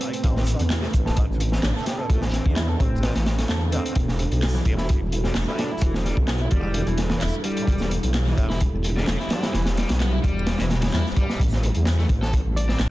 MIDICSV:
0, 0, Header, 1, 6, 480
1, 0, Start_track
1, 0, Key_signature, 0, "minor"
1, 0, Tempo, 465116
1, 248, Time_signature, 4, 2, 24, 8
1, 13291, End_track
2, 0, Start_track
2, 0, Title_t, "Digital synth lead"
2, 0, Program_c, 0, 84
2, 12965, Note_on_c, 0, 74, 92
2, 13154, Note_off_c, 0, 74, 0
2, 13291, End_track
3, 0, Start_track
3, 0, Title_t, "Analog synth pad"
3, 0, Program_c, 1, 89
3, 0, Note_on_c, 1, 57, 79
3, 0, Note_on_c, 1, 60, 72
3, 0, Note_on_c, 1, 62, 75
3, 0, Note_on_c, 1, 67, 74
3, 0, Note_on_c, 1, 71, 87
3, 209, Note_off_c, 1, 67, 0
3, 243, Note_on_c, 1, 69, 74
3, 4046, Note_off_c, 1, 57, 0
3, 4046, Note_off_c, 1, 60, 0
3, 4047, Note_off_c, 1, 71, 0
3, 4086, Note_on_c, 1, 64, 73
3, 4087, Note_on_c, 1, 55, 82
3, 4088, Note_on_c, 1, 66, 74
3, 7889, Note_off_c, 1, 66, 0
3, 7915, Note_on_c, 1, 67, 75
3, 11723, Note_off_c, 1, 67, 0
3, 11724, Note_off_c, 1, 69, 0
3, 11725, Note_off_c, 1, 62, 0
3, 11726, Note_off_c, 1, 64, 0
3, 11766, Note_on_c, 1, 62, 74
3, 11766, Note_on_c, 1, 71, 88
3, 11769, Note_on_c, 1, 60, 75
3, 11770, Note_on_c, 1, 69, 75
3, 13291, Note_off_c, 1, 55, 0
3, 13291, Note_off_c, 1, 60, 0
3, 13291, Note_off_c, 1, 62, 0
3, 13291, Note_off_c, 1, 69, 0
3, 13291, Note_off_c, 1, 71, 0
3, 13291, End_track
4, 0, Start_track
4, 0, Title_t, "Overdriven electric guitar"
4, 0, Program_c, 2, 29
4, 4, Note_on_c, 2, 60, 97
4, 475, Note_off_c, 2, 60, 0
4, 854, Note_on_c, 2, 57, 74
4, 914, Note_off_c, 2, 57, 0
4, 1094, Note_on_c, 2, 69, 72
4, 1193, Note_off_c, 2, 69, 0
4, 1573, Note_on_c, 2, 60, 94
4, 1681, Note_off_c, 2, 60, 0
4, 1688, Note_on_c, 2, 62, 81
4, 1754, Note_off_c, 2, 62, 0
4, 1819, Note_on_c, 2, 69, 74
4, 1925, Note_off_c, 2, 69, 0
4, 1931, Note_on_c, 2, 67, 73
4, 2043, Note_off_c, 2, 67, 0
4, 2057, Note_on_c, 2, 69, 75
4, 2155, Note_off_c, 2, 69, 0
4, 2169, Note_on_c, 2, 57, 76
4, 2288, Note_off_c, 2, 57, 0
4, 2407, Note_on_c, 2, 60, 74
4, 2518, Note_off_c, 2, 60, 0
4, 2648, Note_on_c, 2, 64, 80
4, 2762, Note_off_c, 2, 64, 0
4, 2776, Note_on_c, 2, 69, 77
4, 2835, Note_off_c, 2, 69, 0
4, 2891, Note_on_c, 2, 60, 97
4, 3243, Note_off_c, 2, 60, 0
4, 3258, Note_on_c, 2, 57, 72
4, 3364, Note_off_c, 2, 57, 0
4, 3501, Note_on_c, 2, 57, 72
4, 3600, Note_off_c, 2, 57, 0
4, 3611, Note_on_c, 2, 69, 75
4, 3730, Note_off_c, 2, 69, 0
4, 3850, Note_on_c, 2, 60, 96
4, 4089, Note_off_c, 2, 60, 0
4, 4695, Note_on_c, 2, 52, 74
4, 4754, Note_off_c, 2, 52, 0
4, 4933, Note_on_c, 2, 64, 73
4, 5033, Note_off_c, 2, 64, 0
4, 5413, Note_on_c, 2, 55, 97
4, 5521, Note_off_c, 2, 55, 0
4, 5527, Note_on_c, 2, 57, 78
4, 5594, Note_off_c, 2, 57, 0
4, 5655, Note_on_c, 2, 64, 75
4, 5763, Note_off_c, 2, 64, 0
4, 5768, Note_on_c, 2, 62, 75
4, 5882, Note_off_c, 2, 62, 0
4, 5895, Note_on_c, 2, 64, 75
4, 5994, Note_off_c, 2, 64, 0
4, 6006, Note_on_c, 2, 52, 77
4, 6127, Note_off_c, 2, 52, 0
4, 6242, Note_on_c, 2, 55, 74
4, 6355, Note_off_c, 2, 55, 0
4, 6484, Note_on_c, 2, 59, 79
4, 6600, Note_off_c, 2, 59, 0
4, 6614, Note_on_c, 2, 64, 73
4, 6674, Note_off_c, 2, 64, 0
4, 6724, Note_on_c, 2, 55, 98
4, 7080, Note_off_c, 2, 55, 0
4, 7092, Note_on_c, 2, 52, 73
4, 7201, Note_off_c, 2, 52, 0
4, 7333, Note_on_c, 2, 52, 73
4, 7436, Note_off_c, 2, 52, 0
4, 7448, Note_on_c, 2, 64, 78
4, 7568, Note_off_c, 2, 64, 0
4, 7685, Note_on_c, 2, 55, 96
4, 8155, Note_off_c, 2, 55, 0
4, 8532, Note_on_c, 2, 52, 77
4, 8593, Note_off_c, 2, 52, 0
4, 8770, Note_on_c, 2, 64, 73
4, 8871, Note_off_c, 2, 64, 0
4, 9253, Note_on_c, 2, 55, 96
4, 9361, Note_off_c, 2, 55, 0
4, 9368, Note_on_c, 2, 57, 78
4, 9434, Note_off_c, 2, 57, 0
4, 9491, Note_on_c, 2, 64, 73
4, 9600, Note_off_c, 2, 64, 0
4, 9604, Note_on_c, 2, 62, 74
4, 9720, Note_off_c, 2, 62, 0
4, 9727, Note_on_c, 2, 64, 73
4, 9830, Note_off_c, 2, 64, 0
4, 9840, Note_on_c, 2, 52, 76
4, 9964, Note_off_c, 2, 52, 0
4, 10081, Note_on_c, 2, 55, 74
4, 10195, Note_off_c, 2, 55, 0
4, 10322, Note_on_c, 2, 59, 82
4, 10438, Note_off_c, 2, 59, 0
4, 10449, Note_on_c, 2, 64, 76
4, 10511, Note_off_c, 2, 64, 0
4, 10561, Note_on_c, 2, 55, 96
4, 10918, Note_off_c, 2, 55, 0
4, 10931, Note_on_c, 2, 52, 74
4, 11041, Note_off_c, 2, 52, 0
4, 11170, Note_on_c, 2, 52, 71
4, 11274, Note_off_c, 2, 52, 0
4, 11288, Note_on_c, 2, 64, 78
4, 11408, Note_off_c, 2, 64, 0
4, 11525, Note_on_c, 2, 55, 99
4, 11766, Note_off_c, 2, 55, 0
4, 12374, Note_on_c, 2, 57, 77
4, 12434, Note_off_c, 2, 57, 0
4, 12617, Note_on_c, 2, 69, 73
4, 12715, Note_off_c, 2, 69, 0
4, 13094, Note_on_c, 2, 60, 97
4, 13202, Note_off_c, 2, 60, 0
4, 13209, Note_on_c, 2, 62, 80
4, 13275, Note_off_c, 2, 62, 0
4, 13291, End_track
5, 0, Start_track
5, 0, Title_t, "Detuned saw bass"
5, 0, Program_c, 3, 39
5, 245, Note_on_c, 3, 33, 100
5, 558, Note_off_c, 3, 33, 0
5, 614, Note_on_c, 3, 40, 82
5, 919, Note_off_c, 3, 40, 0
5, 968, Note_on_c, 3, 33, 82
5, 1280, Note_off_c, 3, 33, 0
5, 1334, Note_on_c, 3, 33, 101
5, 1639, Note_off_c, 3, 33, 0
5, 1686, Note_on_c, 3, 33, 99
5, 1779, Note_off_c, 3, 33, 0
5, 2163, Note_on_c, 3, 33, 101
5, 2477, Note_off_c, 3, 33, 0
5, 2535, Note_on_c, 3, 40, 81
5, 2839, Note_off_c, 3, 40, 0
5, 2892, Note_on_c, 3, 33, 81
5, 3202, Note_off_c, 3, 33, 0
5, 3256, Note_on_c, 3, 33, 103
5, 3560, Note_off_c, 3, 33, 0
5, 3607, Note_on_c, 3, 40, 85
5, 3920, Note_off_c, 3, 40, 0
5, 4087, Note_on_c, 3, 28, 100
5, 4399, Note_off_c, 3, 28, 0
5, 4452, Note_on_c, 3, 35, 82
5, 4758, Note_off_c, 3, 35, 0
5, 4805, Note_on_c, 3, 28, 82
5, 5118, Note_off_c, 3, 28, 0
5, 5167, Note_on_c, 3, 28, 101
5, 5475, Note_off_c, 3, 28, 0
5, 5523, Note_on_c, 3, 28, 100
5, 5618, Note_off_c, 3, 28, 0
5, 6003, Note_on_c, 3, 28, 102
5, 6317, Note_off_c, 3, 28, 0
5, 6369, Note_on_c, 3, 35, 82
5, 6676, Note_off_c, 3, 35, 0
5, 6727, Note_on_c, 3, 28, 81
5, 7039, Note_off_c, 3, 28, 0
5, 7085, Note_on_c, 3, 28, 102
5, 7394, Note_off_c, 3, 28, 0
5, 7444, Note_on_c, 3, 28, 101
5, 7538, Note_off_c, 3, 28, 0
5, 7919, Note_on_c, 3, 28, 99
5, 8235, Note_off_c, 3, 28, 0
5, 8292, Note_on_c, 3, 35, 83
5, 8597, Note_off_c, 3, 35, 0
5, 8645, Note_on_c, 3, 28, 81
5, 8958, Note_off_c, 3, 28, 0
5, 9012, Note_on_c, 3, 28, 102
5, 9317, Note_off_c, 3, 28, 0
5, 9365, Note_on_c, 3, 28, 102
5, 9459, Note_off_c, 3, 28, 0
5, 9845, Note_on_c, 3, 28, 100
5, 10158, Note_off_c, 3, 28, 0
5, 10212, Note_on_c, 3, 35, 84
5, 10518, Note_off_c, 3, 35, 0
5, 10566, Note_on_c, 3, 28, 81
5, 10879, Note_off_c, 3, 28, 0
5, 10934, Note_on_c, 3, 28, 102
5, 11239, Note_off_c, 3, 28, 0
5, 11286, Note_on_c, 3, 40, 97
5, 11379, Note_off_c, 3, 40, 0
5, 11760, Note_on_c, 3, 33, 100
5, 12076, Note_off_c, 3, 33, 0
5, 12135, Note_on_c, 3, 40, 82
5, 12439, Note_off_c, 3, 40, 0
5, 12480, Note_on_c, 3, 33, 82
5, 12796, Note_off_c, 3, 33, 0
5, 12855, Note_on_c, 3, 33, 103
5, 13159, Note_off_c, 3, 33, 0
5, 13208, Note_on_c, 3, 33, 102
5, 13291, Note_off_c, 3, 33, 0
5, 13291, End_track
6, 0, Start_track
6, 0, Title_t, "Drums"
6, 8, Note_on_c, 9, 42, 66
6, 111, Note_off_c, 9, 42, 0
6, 138, Note_on_c, 9, 42, 46
6, 241, Note_off_c, 9, 42, 0
6, 243, Note_on_c, 9, 42, 86
6, 246, Note_on_c, 9, 36, 114
6, 346, Note_off_c, 9, 42, 0
6, 349, Note_off_c, 9, 36, 0
6, 377, Note_on_c, 9, 38, 46
6, 480, Note_off_c, 9, 38, 0
6, 483, Note_on_c, 9, 42, 68
6, 586, Note_off_c, 9, 42, 0
6, 612, Note_on_c, 9, 42, 42
6, 715, Note_off_c, 9, 42, 0
6, 724, Note_on_c, 9, 39, 109
6, 725, Note_on_c, 9, 38, 104
6, 731, Note_on_c, 9, 42, 86
6, 828, Note_off_c, 9, 39, 0
6, 829, Note_off_c, 9, 38, 0
6, 835, Note_off_c, 9, 42, 0
6, 853, Note_on_c, 9, 38, 44
6, 956, Note_off_c, 9, 38, 0
6, 964, Note_on_c, 9, 42, 65
6, 969, Note_on_c, 9, 36, 90
6, 1067, Note_off_c, 9, 42, 0
6, 1072, Note_off_c, 9, 36, 0
6, 1094, Note_on_c, 9, 38, 53
6, 1197, Note_off_c, 9, 38, 0
6, 1203, Note_on_c, 9, 42, 87
6, 1211, Note_on_c, 9, 36, 98
6, 1307, Note_off_c, 9, 42, 0
6, 1314, Note_off_c, 9, 36, 0
6, 1447, Note_on_c, 9, 42, 67
6, 1550, Note_off_c, 9, 42, 0
6, 1570, Note_on_c, 9, 38, 48
6, 1673, Note_off_c, 9, 38, 0
6, 1683, Note_on_c, 9, 38, 113
6, 1686, Note_on_c, 9, 39, 106
6, 1687, Note_on_c, 9, 42, 77
6, 1786, Note_off_c, 9, 38, 0
6, 1789, Note_off_c, 9, 39, 0
6, 1790, Note_off_c, 9, 42, 0
6, 1809, Note_on_c, 9, 38, 37
6, 1912, Note_off_c, 9, 38, 0
6, 1921, Note_on_c, 9, 42, 69
6, 1930, Note_on_c, 9, 38, 51
6, 2024, Note_off_c, 9, 42, 0
6, 2033, Note_off_c, 9, 38, 0
6, 2164, Note_on_c, 9, 36, 107
6, 2165, Note_on_c, 9, 42, 80
6, 2267, Note_off_c, 9, 36, 0
6, 2268, Note_off_c, 9, 42, 0
6, 2289, Note_on_c, 9, 38, 54
6, 2392, Note_off_c, 9, 38, 0
6, 2407, Note_on_c, 9, 38, 38
6, 2412, Note_on_c, 9, 42, 60
6, 2511, Note_off_c, 9, 38, 0
6, 2515, Note_off_c, 9, 42, 0
6, 2535, Note_on_c, 9, 36, 89
6, 2638, Note_off_c, 9, 36, 0
6, 2644, Note_on_c, 9, 38, 104
6, 2644, Note_on_c, 9, 42, 86
6, 2647, Note_on_c, 9, 39, 103
6, 2747, Note_off_c, 9, 38, 0
6, 2748, Note_off_c, 9, 42, 0
6, 2750, Note_off_c, 9, 39, 0
6, 2890, Note_on_c, 9, 36, 88
6, 2892, Note_on_c, 9, 42, 59
6, 2994, Note_off_c, 9, 36, 0
6, 2996, Note_off_c, 9, 42, 0
6, 3127, Note_on_c, 9, 42, 78
6, 3131, Note_on_c, 9, 38, 91
6, 3231, Note_off_c, 9, 42, 0
6, 3234, Note_off_c, 9, 38, 0
6, 3255, Note_on_c, 9, 38, 91
6, 3257, Note_on_c, 9, 42, 72
6, 3358, Note_off_c, 9, 38, 0
6, 3360, Note_off_c, 9, 42, 0
6, 3366, Note_on_c, 9, 38, 96
6, 3368, Note_on_c, 9, 42, 73
6, 3469, Note_off_c, 9, 38, 0
6, 3471, Note_off_c, 9, 42, 0
6, 3494, Note_on_c, 9, 42, 83
6, 3496, Note_on_c, 9, 38, 95
6, 3597, Note_off_c, 9, 42, 0
6, 3599, Note_off_c, 9, 38, 0
6, 3601, Note_on_c, 9, 38, 107
6, 3607, Note_on_c, 9, 39, 105
6, 3607, Note_on_c, 9, 42, 72
6, 3704, Note_off_c, 9, 38, 0
6, 3710, Note_off_c, 9, 39, 0
6, 3711, Note_off_c, 9, 42, 0
6, 3842, Note_on_c, 9, 42, 69
6, 3946, Note_off_c, 9, 42, 0
6, 3979, Note_on_c, 9, 42, 44
6, 4080, Note_off_c, 9, 42, 0
6, 4080, Note_on_c, 9, 42, 84
6, 4086, Note_on_c, 9, 36, 96
6, 4184, Note_off_c, 9, 42, 0
6, 4189, Note_off_c, 9, 36, 0
6, 4214, Note_on_c, 9, 38, 46
6, 4317, Note_off_c, 9, 38, 0
6, 4324, Note_on_c, 9, 42, 66
6, 4427, Note_off_c, 9, 42, 0
6, 4455, Note_on_c, 9, 42, 39
6, 4558, Note_off_c, 9, 42, 0
6, 4565, Note_on_c, 9, 39, 102
6, 4566, Note_on_c, 9, 42, 79
6, 4572, Note_on_c, 9, 38, 118
6, 4668, Note_off_c, 9, 39, 0
6, 4669, Note_off_c, 9, 42, 0
6, 4675, Note_off_c, 9, 38, 0
6, 4701, Note_on_c, 9, 38, 45
6, 4801, Note_on_c, 9, 42, 66
6, 4804, Note_off_c, 9, 38, 0
6, 4804, Note_on_c, 9, 36, 103
6, 4904, Note_off_c, 9, 42, 0
6, 4907, Note_off_c, 9, 36, 0
6, 4927, Note_on_c, 9, 38, 50
6, 5030, Note_off_c, 9, 38, 0
6, 5046, Note_on_c, 9, 42, 89
6, 5055, Note_on_c, 9, 36, 114
6, 5149, Note_off_c, 9, 42, 0
6, 5158, Note_off_c, 9, 36, 0
6, 5287, Note_on_c, 9, 42, 66
6, 5390, Note_off_c, 9, 42, 0
6, 5407, Note_on_c, 9, 38, 44
6, 5510, Note_off_c, 9, 38, 0
6, 5516, Note_on_c, 9, 38, 115
6, 5522, Note_on_c, 9, 42, 83
6, 5524, Note_on_c, 9, 39, 101
6, 5619, Note_off_c, 9, 38, 0
6, 5626, Note_off_c, 9, 42, 0
6, 5627, Note_off_c, 9, 39, 0
6, 5646, Note_on_c, 9, 38, 41
6, 5750, Note_off_c, 9, 38, 0
6, 5764, Note_on_c, 9, 42, 65
6, 5767, Note_on_c, 9, 38, 57
6, 5867, Note_off_c, 9, 42, 0
6, 5871, Note_off_c, 9, 38, 0
6, 6000, Note_on_c, 9, 42, 82
6, 6004, Note_on_c, 9, 36, 114
6, 6103, Note_off_c, 9, 42, 0
6, 6107, Note_off_c, 9, 36, 0
6, 6134, Note_on_c, 9, 38, 52
6, 6237, Note_off_c, 9, 38, 0
6, 6249, Note_on_c, 9, 38, 42
6, 6252, Note_on_c, 9, 42, 69
6, 6352, Note_off_c, 9, 38, 0
6, 6356, Note_off_c, 9, 42, 0
6, 6368, Note_on_c, 9, 36, 88
6, 6471, Note_off_c, 9, 36, 0
6, 6477, Note_on_c, 9, 38, 100
6, 6482, Note_on_c, 9, 39, 100
6, 6483, Note_on_c, 9, 42, 80
6, 6580, Note_off_c, 9, 38, 0
6, 6585, Note_off_c, 9, 39, 0
6, 6587, Note_off_c, 9, 42, 0
6, 6716, Note_on_c, 9, 42, 65
6, 6726, Note_on_c, 9, 36, 86
6, 6819, Note_off_c, 9, 42, 0
6, 6829, Note_off_c, 9, 36, 0
6, 6957, Note_on_c, 9, 42, 95
6, 7060, Note_off_c, 9, 42, 0
6, 7087, Note_on_c, 9, 42, 38
6, 7191, Note_off_c, 9, 42, 0
6, 7199, Note_on_c, 9, 42, 64
6, 7205, Note_on_c, 9, 38, 51
6, 7302, Note_off_c, 9, 42, 0
6, 7309, Note_off_c, 9, 38, 0
6, 7325, Note_on_c, 9, 38, 111
6, 7428, Note_off_c, 9, 38, 0
6, 7440, Note_on_c, 9, 42, 89
6, 7443, Note_on_c, 9, 39, 98
6, 7543, Note_off_c, 9, 42, 0
6, 7546, Note_off_c, 9, 39, 0
6, 7676, Note_on_c, 9, 42, 70
6, 7780, Note_off_c, 9, 42, 0
6, 7809, Note_on_c, 9, 42, 43
6, 7913, Note_off_c, 9, 42, 0
6, 7920, Note_on_c, 9, 36, 97
6, 7929, Note_on_c, 9, 42, 79
6, 8023, Note_off_c, 9, 36, 0
6, 8032, Note_off_c, 9, 42, 0
6, 8057, Note_on_c, 9, 38, 46
6, 8160, Note_off_c, 9, 38, 0
6, 8164, Note_on_c, 9, 42, 65
6, 8267, Note_off_c, 9, 42, 0
6, 8288, Note_on_c, 9, 42, 43
6, 8391, Note_off_c, 9, 42, 0
6, 8399, Note_on_c, 9, 42, 90
6, 8403, Note_on_c, 9, 39, 96
6, 8407, Note_on_c, 9, 38, 98
6, 8502, Note_off_c, 9, 42, 0
6, 8506, Note_off_c, 9, 39, 0
6, 8510, Note_off_c, 9, 38, 0
6, 8530, Note_on_c, 9, 38, 42
6, 8633, Note_off_c, 9, 38, 0
6, 8644, Note_on_c, 9, 36, 99
6, 8648, Note_on_c, 9, 42, 73
6, 8747, Note_off_c, 9, 36, 0
6, 8751, Note_off_c, 9, 42, 0
6, 8772, Note_on_c, 9, 38, 49
6, 8875, Note_off_c, 9, 38, 0
6, 8880, Note_on_c, 9, 42, 92
6, 8888, Note_on_c, 9, 36, 100
6, 8984, Note_off_c, 9, 42, 0
6, 8991, Note_off_c, 9, 36, 0
6, 9127, Note_on_c, 9, 42, 72
6, 9230, Note_off_c, 9, 42, 0
6, 9261, Note_on_c, 9, 38, 43
6, 9364, Note_off_c, 9, 38, 0
6, 9364, Note_on_c, 9, 38, 106
6, 9365, Note_on_c, 9, 39, 99
6, 9367, Note_on_c, 9, 42, 91
6, 9467, Note_off_c, 9, 38, 0
6, 9468, Note_off_c, 9, 39, 0
6, 9470, Note_off_c, 9, 42, 0
6, 9492, Note_on_c, 9, 38, 42
6, 9595, Note_off_c, 9, 38, 0
6, 9601, Note_on_c, 9, 42, 73
6, 9605, Note_on_c, 9, 38, 105
6, 9704, Note_off_c, 9, 42, 0
6, 9708, Note_off_c, 9, 38, 0
6, 9729, Note_on_c, 9, 38, 94
6, 9736, Note_on_c, 9, 42, 81
6, 9832, Note_off_c, 9, 38, 0
6, 9840, Note_off_c, 9, 42, 0
6, 9841, Note_on_c, 9, 38, 93
6, 9851, Note_on_c, 9, 42, 70
6, 9944, Note_off_c, 9, 38, 0
6, 9954, Note_off_c, 9, 42, 0
6, 9965, Note_on_c, 9, 38, 98
6, 9973, Note_on_c, 9, 42, 69
6, 10069, Note_off_c, 9, 38, 0
6, 10076, Note_off_c, 9, 42, 0
6, 10086, Note_on_c, 9, 42, 74
6, 10093, Note_on_c, 9, 38, 104
6, 10189, Note_off_c, 9, 42, 0
6, 10196, Note_off_c, 9, 38, 0
6, 10207, Note_on_c, 9, 42, 74
6, 10218, Note_on_c, 9, 38, 108
6, 10310, Note_off_c, 9, 42, 0
6, 10318, Note_on_c, 9, 42, 79
6, 10321, Note_off_c, 9, 38, 0
6, 10324, Note_on_c, 9, 38, 113
6, 10325, Note_on_c, 9, 39, 100
6, 10421, Note_off_c, 9, 42, 0
6, 10427, Note_off_c, 9, 38, 0
6, 10428, Note_off_c, 9, 39, 0
6, 10567, Note_on_c, 9, 36, 100
6, 10570, Note_on_c, 9, 42, 66
6, 10670, Note_off_c, 9, 36, 0
6, 10673, Note_off_c, 9, 42, 0
6, 10802, Note_on_c, 9, 42, 81
6, 10803, Note_on_c, 9, 38, 109
6, 10905, Note_off_c, 9, 42, 0
6, 10906, Note_off_c, 9, 38, 0
6, 10924, Note_on_c, 9, 38, 104
6, 10936, Note_on_c, 9, 42, 76
6, 11027, Note_off_c, 9, 38, 0
6, 11039, Note_off_c, 9, 42, 0
6, 11045, Note_on_c, 9, 38, 94
6, 11049, Note_on_c, 9, 42, 73
6, 11149, Note_off_c, 9, 38, 0
6, 11152, Note_off_c, 9, 42, 0
6, 11164, Note_on_c, 9, 42, 83
6, 11175, Note_on_c, 9, 38, 97
6, 11268, Note_off_c, 9, 42, 0
6, 11279, Note_off_c, 9, 38, 0
6, 11281, Note_on_c, 9, 38, 98
6, 11286, Note_on_c, 9, 39, 101
6, 11289, Note_on_c, 9, 42, 71
6, 11384, Note_off_c, 9, 38, 0
6, 11389, Note_off_c, 9, 39, 0
6, 11392, Note_off_c, 9, 42, 0
6, 11414, Note_on_c, 9, 38, 41
6, 11517, Note_off_c, 9, 38, 0
6, 11521, Note_on_c, 9, 42, 55
6, 11523, Note_on_c, 9, 36, 91
6, 11625, Note_off_c, 9, 42, 0
6, 11627, Note_off_c, 9, 36, 0
6, 11656, Note_on_c, 9, 38, 50
6, 11759, Note_off_c, 9, 38, 0
6, 11761, Note_on_c, 9, 36, 101
6, 11774, Note_on_c, 9, 42, 89
6, 11864, Note_off_c, 9, 36, 0
6, 11877, Note_off_c, 9, 42, 0
6, 11896, Note_on_c, 9, 38, 47
6, 12000, Note_off_c, 9, 38, 0
6, 12004, Note_on_c, 9, 42, 70
6, 12108, Note_off_c, 9, 42, 0
6, 12120, Note_on_c, 9, 42, 40
6, 12223, Note_off_c, 9, 42, 0
6, 12234, Note_on_c, 9, 38, 114
6, 12249, Note_on_c, 9, 39, 100
6, 12251, Note_on_c, 9, 42, 89
6, 12337, Note_off_c, 9, 38, 0
6, 12352, Note_off_c, 9, 39, 0
6, 12355, Note_off_c, 9, 42, 0
6, 12372, Note_on_c, 9, 38, 41
6, 12476, Note_off_c, 9, 38, 0
6, 12480, Note_on_c, 9, 36, 101
6, 12483, Note_on_c, 9, 42, 72
6, 12584, Note_off_c, 9, 36, 0
6, 12587, Note_off_c, 9, 42, 0
6, 12615, Note_on_c, 9, 38, 54
6, 12719, Note_off_c, 9, 38, 0
6, 12726, Note_on_c, 9, 36, 112
6, 12727, Note_on_c, 9, 42, 94
6, 12830, Note_off_c, 9, 36, 0
6, 12831, Note_off_c, 9, 42, 0
6, 12973, Note_on_c, 9, 42, 68
6, 13076, Note_off_c, 9, 42, 0
6, 13093, Note_on_c, 9, 38, 43
6, 13196, Note_off_c, 9, 38, 0
6, 13200, Note_on_c, 9, 42, 84
6, 13205, Note_on_c, 9, 38, 106
6, 13207, Note_on_c, 9, 39, 104
6, 13291, Note_off_c, 9, 38, 0
6, 13291, Note_off_c, 9, 39, 0
6, 13291, Note_off_c, 9, 42, 0
6, 13291, End_track
0, 0, End_of_file